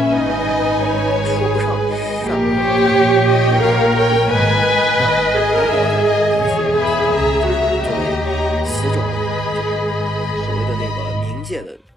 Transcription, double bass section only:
0.00 0.11 A#1 medium
0.11 2.20 G#1 medium
2.24 2.85 A#1 medium
2.93 3.53 A#1 medium
3.61 4.23 A#1 medium
4.31 4.92 G#1 medium
5.01 5.62 G#1 medium
5.70 6.32 G#1 medium
6.40 7.03 E1 medium
7.12 7.77 C#2 medium
7.86 8.57 D#2 medium
8.67 9.40 G#1 soft
9.49 10.21 G#1 soft
10.31 11.01 G#1 soft
11.10 11.66 G#1 medium

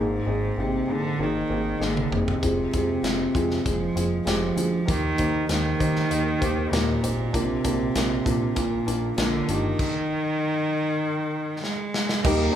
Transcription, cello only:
0.00 0.62 G#2 medium
0.60 0.93 C3 medium
0.92 1.24 D3 medium
1.23 1.85 D#3 medium
1.83 2.15 D3 medium
2.14 3.66 C3 medium
3.68 4.24 F3 medium
4.29 4.92 F3 medium
4.90 5.51 D#3 medium
5.52 6.75 D#3 medium
6.73 7.38 A#2 medium
7.36 8.59 C3 medium
8.58 9.21 A#2 medium
9.20 9.51 D3 medium
9.50 11.64 D#3 medium
11.64 12.27 G#3 medium
12.26 12.56 A#3 loud

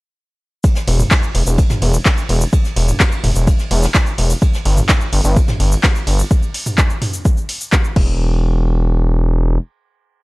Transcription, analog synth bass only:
0.87 1.03 E1 loud
1.35 1.43 E1 loud
1.47 1.62 E1 medium
1.82 1.98 E1 loud
2.29 2.45 E1 medium
2.76 2.92 E1 loud
3.24 3.32 E1 medium
3.36 3.51 E1 medium
3.71 3.86 E1 loud
4.18 4.34 E1 medium
4.65 4.81 G1 loud
5.13 5.20 G1 medium
5.24 5.40 G1 medium
5.60 5.75 G1 loud
6.07 6.23 G1 medium
7.96 9.58 E1 loud

